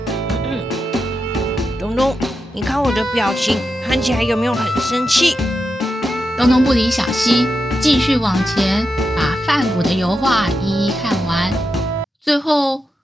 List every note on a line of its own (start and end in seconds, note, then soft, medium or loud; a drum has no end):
0.00 0.28 A1 medium
0.00 0.11 A3 medium
0.07 0.28 A2 medium
0.07 0.28 E3 medium
0.07 0.89 A3 medium
0.07 0.89 C#4 medium
0.07 0.89 E4 medium
0.07 0.54 E4 medium
0.07 0.90 G4 medium
0.07 snare soft
0.07 closed hi-hat medium
0.29 0.68 E1 medium
0.29 0.67 A2 medium
0.29 0.67 E3 medium
0.29 kick loud
0.29 closed hi-hat medium
0.53 2.39 A4 medium
0.70 0.91 A2 medium
0.70 0.91 E3 medium
0.70 muted upright bass stroke soft
0.70 snare soft
0.70 closed hi-hat medium
0.93 1.56 F#1 medium
0.93 1.31 A2 medium
0.93 1.31 F#3 loud
0.93 snare loud
0.93 closed hi-hat medium
1.34 1.55 A2 medium
1.34 1.56 E3 medium
1.34 1.55 A3 medium
1.34 1.55 C#4 medium
1.34 1.55 E4 medium
1.34 1.55 G4 medium
1.34 kick medium
1.34 snare soft
1.34 closed hi-hat medium
1.57 2.19 G1 medium
1.57 1.94 A2 medium
1.57 1.95 E3 medium
1.57 kick loud
1.57 snare soft
1.57 closed hi-hat medium
1.98 2.19 A2 medium
1.98 2.19 E3 medium
1.98 snare soft
1.98 closed hi-hat medium
2.20 2.82 D2 medium
2.20 2.58 A2 medium
2.20 2.58 E3 medium
2.20 snare medium
2.20 closed hi-hat medium
2.62 2.82 A2 medium
2.62 2.82 E3 medium
2.62 kick medium
2.62 snare soft
2.62 closed hi-hat medium
2.85 3.21 E2 medium
2.85 3.23 E2 medium
2.85 3.22 B2 medium
2.85 3.29 B4 medium
2.85 kick loud
2.85 closed hi-hat medium
3.25 3.46 E2 medium
3.25 3.46 B2 medium
3.25 4.17 C5 medium
3.25 muted upright bass stroke soft
3.25 snare soft
3.25 closed hi-hat medium
3.48 3.85 E2 medium
3.48 4.10 F#2 medium
3.48 3.85 C#3 medium
3.48 snare loud
3.48 closed hi-hat medium
3.89 4.10 E2 medium
3.89 4.10 B2 medium
3.89 4.09 B3 medium
3.89 4.10 D4 medium
3.89 4.10 E4 medium
3.89 4.10 G#4 medium
3.89 kick medium
3.89 snare soft
3.89 closed hi-hat medium
4.12 4.49 E2 medium
4.12 4.73 G#2 medium
4.12 4.49 B2 medium
4.12 kick loud
4.12 closed hi-hat medium
4.16 4.55 D5 loud
4.53 4.73 E2 medium
4.53 4.73 B2 medium
4.53 5.22 E5 loud
4.53 snare soft
4.53 closed hi-hat medium
4.75 5.12 E2 medium
4.75 5.37 E2 medium
4.75 5.12 B2 medium
4.75 snare loud
4.75 closed hi-hat medium
5.16 5.36 E2 medium
5.16 5.37 B2 medium
5.16 snare soft
5.16 closed hi-hat medium
5.20 5.84 C5 medium
5.39 5.77 F#2 medium
5.39 5.76 D3 medium
5.39 5.76 A3 medium
5.39 kick medium
5.39 snare soft
5.39 closed hi-hat medium
5.79 6.00 D3 medium
5.79 6.00 A3 medium
5.79 6.04 A4 medium
5.79 muted upright bass stroke soft
5.79 snare soft
5.79 closed hi-hat medium
6.02 6.64 E2 medium
6.02 6.39 D3 medium
6.02 6.39 B3 medium
6.02 snare loud
6.02 closed hi-hat medium
6.07 6.43 A4 medium
6.43 6.63 D3 medium
6.43 6.64 A3 medium
6.43 6.64 C4 medium
6.43 6.64 D4 medium
6.43 6.64 F#4 medium
6.43 6.64 A4 medium
6.43 kick medium
6.43 snare soft
6.43 closed hi-hat medium
6.47 7.13 C5 medium
6.66 7.28 D2 medium
6.66 7.03 D3 medium
6.66 7.03 A3 medium
6.66 kick loud
6.66 closed hi-hat medium
7.07 7.27 D3 medium
7.07 7.28 A3 medium
7.07 snare soft
7.07 closed hi-hat medium
7.11 7.95 A4 loud
7.28 7.91 B1 medium
7.28 7.67 D3 medium
7.28 7.67 A3 medium
7.28 7.66 C4 medium
7.28 7.66 D4 medium
7.28 7.66 F#4 medium
7.28 7.66 A4 medium
7.28 snare medium
7.28 closed hi-hat medium
7.71 7.91 D3 medium
7.71 7.91 A3 medium
7.71 kick medium
7.71 snare soft
7.71 closed hi-hat medium
7.93 8.55 A1 medium
7.93 8.30 A2 medium
7.93 8.30 E3 medium
7.93 kick loud
7.93 snare soft
7.93 closed hi-hat medium
7.98 8.14 A4 medium
8.34 8.54 A2 medium
8.34 8.55 E3 medium
8.34 8.62 G4 medium
8.34 snare soft
8.34 closed hi-hat medium
8.57 9.18 C#2 medium
8.57 8.94 A2 medium
8.57 8.94 F#3 medium
8.57 9.85 A4 medium
8.57 snare loud
8.57 closed hi-hat medium
8.97 9.18 A2 medium
8.97 9.19 E3 medium
8.97 9.18 C#4 medium
8.97 9.18 E4 medium
8.97 9.18 G4 medium
8.97 9.18 A4 medium
8.97 kick medium
8.97 snare soft
8.97 closed hi-hat medium
9.21 9.82 A1 medium
9.21 9.57 A2 medium
9.21 9.58 E3 medium
9.21 kick loud
9.21 closed hi-hat medium
9.61 9.81 A2 medium
9.61 9.82 E3 medium
9.61 10.08 A3 medium
9.61 snare soft
9.61 closed hi-hat medium
9.84 10.45 G1 medium
9.84 10.21 A2 medium
9.84 10.21 E3 medium
9.84 snare medium
9.84 closed hi-hat medium
10.06 10.67 C#4 medium
10.25 10.45 A2 medium
10.25 10.45 E3 medium
10.25 snare soft
10.25 closed hi-hat medium
10.47 11.09 E1 medium
10.47 10.84 A2 medium
10.47 10.84 E3 medium
10.47 10.84 C#4 medium
10.47 10.84 E4 soft
10.47 10.84 G4 soft
10.47 10.84 A4 medium
10.47 kick loud
10.47 snare soft
10.47 closed hi-hat medium
10.70 10.93 C#4 medium
10.88 11.08 A2 medium
10.88 11.09 E3 medium
10.88 11.31 E4 medium
10.88 snare soft
10.88 closed hi-hat medium
11.11 11.72 G1 medium
11.11 11.48 A2 medium
11.11 11.48 F#3 medium
11.11 snare loud
11.11 closed hi-hat medium
11.33 11.53 E4 medium
11.52 11.72 A2 medium
11.52 11.72 E3 medium
11.52 12.04 E4 medium
11.52 kick medium
11.52 snare soft
11.52 closed hi-hat medium
11.74 12.04 A1 medium
11.74 12.04 A2 medium
11.74 12.04 E3 medium
11.74 kick medium
11.74 snare soft
11.74 closed hi-hat medium